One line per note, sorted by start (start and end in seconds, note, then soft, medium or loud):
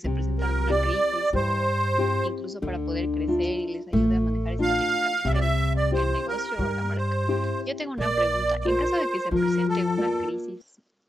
0.04 0.88 C2 medium
0.04 0.67 C3 medium
0.39 0.70 A#4 medium
0.69 1.20 C4 soft
0.69 1.20 E4 soft
0.69 1.21 G4 soft
0.69 1.30 D5 medium
1.33 2.17 G2 medium
1.33 1.96 G3 medium
1.33 2.27 C5 medium
1.98 2.50 C4 soft
1.98 2.50 E4 soft
1.98 2.50 G4 soft
2.62 3.47 D2 medium
2.62 3.25 D3 medium
3.28 3.80 D4 soft
3.28 3.80 E4 soft
3.28 3.80 F4 medium
3.93 4.79 A1 medium
3.93 4.56 A3 medium
4.59 5.12 D4 soft
4.59 5.12 F4 medium
4.59 5.28 F5 loud
5.25 6.12 C2 medium
5.25 5.89 C3 medium
5.25 5.32 E5 loud
5.34 5.39 D5 medium
5.41 5.73 E5 loud
5.77 5.91 D5 medium
5.91 6.45 C4 soft
5.91 6.45 E4 soft
5.91 6.46 G4 soft
5.91 6.27 C5 medium
6.28 6.97 A#4 medium
6.58 7.48 G2 medium
6.58 7.26 G3 medium
6.97 7.61 C5 medium
7.28 7.83 C4 soft
7.28 7.83 E4 soft
7.28 7.83 G4 soft
7.98 8.85 A#1 medium
7.98 8.63 A#3 medium
7.98 8.55 D5 loud
8.60 8.66 D5 medium
8.65 9.18 F4 soft
8.65 9.18 A#4 soft
8.65 9.28 C5 medium
8.65 9.19 D5 soft
9.31 10.17 F2 medium
9.31 9.96 F3 medium
9.31 9.67 A#4 medium
9.69 10.29 A4 medium
9.97 10.50 A#3 soft
9.97 10.49 F4 soft
9.97 10.50 D5 soft